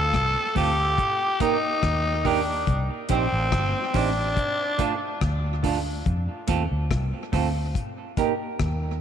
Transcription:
Already playing: fingered electric bass D2, tenor saxophone A4
0.14 fingered electric bass C2, kick, cross-stick
0.55 fingered electric bass D2, clean electric guitar A3 C4 F4 A4, tenor saxophone G4, kick, open hi-hat
0.98 kick, hi-hat pedal
1.40 clean electric guitar A#3 D#4 G4 A#4, tenor saxophone D#4, kick, closed hi-hat
1.83 fingered electric bass D#2, kick, cross-stick
2.24 clean electric guitar A#3 D#4 G4 A#4, tenor saxophone D4, kick, open hi-hat
2.67 fingered electric bass C2, kick, hi-hat pedal
3.09 fingered electric bass A#1, clean electric guitar C4 D#4 G4 C5, tenor saxophone C4, kick, closed hi-hat
3.32 fingered electric bass A1
3.52 fingered electric bass G1, kick, cross-stick
3.93 fingered electric bass A1, clean electric guitar C4 D#4 G4 C5, tenor saxophone D4, kick, cross-stick, open hi-hat
4.37 kick, hi-hat pedal
4.78 clean electric guitar A3 D4 F4 A4, kick, closed hi-hat
5.21 fingered electric bass D2, kick, cross-stick
5.63 clean electric guitar A3 D4 F4 A4, kick, open hi-hat
6.06 fingered electric bass F2, kick, hi-hat pedal
6.47 fingered electric bass D#2, clean electric guitar A3 C4 F4 A4, kick, closed hi-hat
6.71 fingered electric bass D2
6.91 fingered electric bass C2, kick, cross-stick
7.32 fingered electric bass D2, clean electric guitar A3 C4 F4 A4, kick, cross-stick, open hi-hat
7.75 kick, hi-hat pedal
8.17 clean electric guitar A#3 D#4 G4 A#4, kick, closed hi-hat
8.60 fingered electric bass D#2, kick, cross-stick

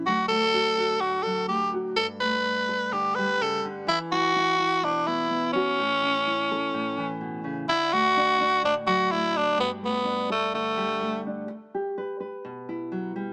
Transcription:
Already playing: nylon-string guitar A4
0.06 nylon-string guitar D3 F#3 A3, tenor saxophone F#4
0.29 nylon-string guitar A3, tenor saxophone A4
0.54 nylon-string guitar F#4
0.78 nylon-string guitar F#4
1.01 nylon-string guitar A2, tenor saxophone F#4
1.23 nylon-string guitar F#3, tenor saxophone A4
1.49 nylon-string guitar A3, tenor saxophone G4
1.74 nylon-string guitar F#4
1.97 nylon-string guitar G2, tenor saxophone A4
2.20 nylon-string guitar A3, tenor saxophone B4
2.69 nylon-string guitar A4
2.92 nylon-string guitar D3, tenor saxophone G4
3.15 nylon-string guitar G3, tenor saxophone B4
3.40 nylon-string guitar C#3, tenor saxophone A4
3.65 nylon-string guitar D3
3.87 nylon-string guitar E3, tenor saxophone E4
4.12 nylon-string guitar E4, tenor saxophone F#4
4.36 nylon-string guitar E4
4.60 nylon-string guitar E4
4.83 nylon-string guitar B2, tenor saxophone D4
5.07 nylon-string guitar B3, tenor saxophone E4
5.30 nylon-string guitar B3
5.53 tenor saxophone C#4, nylon-string guitar F#4
5.79 nylon-string guitar A2
6.03 nylon-string guitar C#4
6.27 nylon-string guitar E4
6.51 nylon-string guitar A4
6.74 nylon-string guitar A2
6.98 nylon-string guitar E3
7.21 nylon-string guitar B2
7.44 nylon-string guitar C#3
7.69 nylon-string guitar D3, tenor saxophone E4
7.93 nylon-string guitar A3, tenor saxophone F#4
8.17 nylon-string guitar D4
8.41 nylon-string guitar D4
8.63 nylon-string guitar A2, tenor saxophone D4
8.87 nylon-string guitar F#3, tenor saxophone F#4
9.12 nylon-string guitar A3, tenor saxophone E4
9.34 tenor saxophone D4, muted nylon-string guitar stroke
9.57 nylon-string guitar G2, tenor saxophone B3
9.83 nylon-string guitar A3, tenor saxophone B3
10.05 nylon-string guitar D4
10.30 tenor saxophone A3, nylon-string guitar A4
10.54 nylon-string guitar D3, tenor saxophone A3
10.77 nylon-string guitar G3
11.02 nylon-string guitar A3
11.27 nylon-string guitar D4
11.48 muted nylon-string guitar stroke
11.74 nylon-string guitar G4
11.98 nylon-string guitar B4
12.20 nylon-string guitar B4
12.45 nylon-string guitar B2
12.69 nylon-string guitar E4
12.92 nylon-string guitar F#3
13.16 nylon-string guitar G3

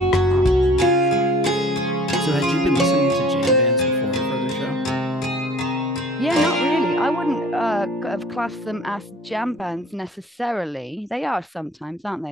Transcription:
Already playing: twelve-string acoustic guitar F#2 F#3 A#3 C#4 F#4, steel-string acoustic guitar F#4
0.13 fingered electric bass F#1, twelve-string acoustic guitar F#3, cross-stick, shaker
0.30 shaker
0.46 fingered electric bass C2, twelve-string acoustic guitar C#4, kick
0.62 shaker
0.78 twelve-string acoustic guitar C#3, steel-string acoustic guitar F4
1.11 twelve-string acoustic guitar G#3
1.44 twelve-string acoustic guitar F3, steel-string acoustic guitar G#4
1.76 twelve-string acoustic guitar C#4
2.08 twelve-string acoustic guitar C#3
2.13 steel-string acoustic guitar G#4
2.42 twelve-string acoustic guitar F4
2.75 twelve-string acoustic guitar F3
2.80 steel-string acoustic guitar C#5
3.10 twelve-string acoustic guitar C#4
3.43 twelve-string acoustic guitar C3
3.47 steel-string acoustic guitar C5
3.79 twelve-string acoustic guitar G#3
4.13 twelve-string acoustic guitar D#3
4.49 twelve-string acoustic guitar C4
4.85 twelve-string acoustic guitar C3
5.22 twelve-string acoustic guitar G#4
5.59 twelve-string acoustic guitar D#3
5.96 twelve-string acoustic guitar C4
6.30 twelve-string acoustic guitar A#2 F3
6.36 twelve-string acoustic guitar A#3 D4, steel-string acoustic guitar D5
6.42 twelve-string acoustic guitar A#4

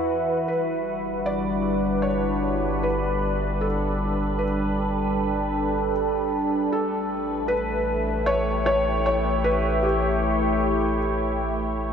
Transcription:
Already playing: analog synth bass E2, ambient pad E3 E4 F#4 B4, felt piano B4
0.48 analog synth bass G1, ambient pad G3, felt piano B4
0.74 ambient pad D4
1.26 felt piano D5
2.02 felt piano C#5
2.35 ambient pad A4
2.83 felt piano B4
3.61 felt piano A4
4.39 felt piano B4
6.71 analog synth bass A1, ambient pad A3, felt piano A4
7.09 ambient pad E4
7.48 felt piano B4
7.55 ambient pad G4
7.91 ambient pad C#5
8.26 felt piano C#5
8.66 felt piano C#5
9.06 felt piano C#5
9.44 felt piano B4
9.83 felt piano G4

